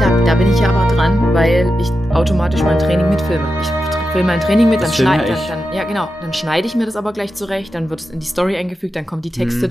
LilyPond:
<<
  \new Staff \with { instrumentName = "Grand piano" } { \time 6/8 \key ees \major \tempo 4. = 39 << { bes,4. r8 bes''8 ees''8 | ees,2.~ | ees,2. | } \\ { <bes d' f' bes' d''>4 r8 <bes d' f' bes' d''>4 r8 | <bes ees' g' bes' ees''>2.~ | <bes ees' g' bes' ees''>2. | } >> }
  \new Staff \with { instrumentName = "Horn section" } { \time 6/8 \key ees \major <bes d' f' bes'>2 r4 | <ees' ees''>2.~ | <ees' ees''>2. | }
  \new Staff \with { instrumentName = "Fingered electric bass" } { \clef bass \time 6/8 \key ees \major bes,,2~ bes,,8 d,8 | ees,2.~ | ees,2. | }
>>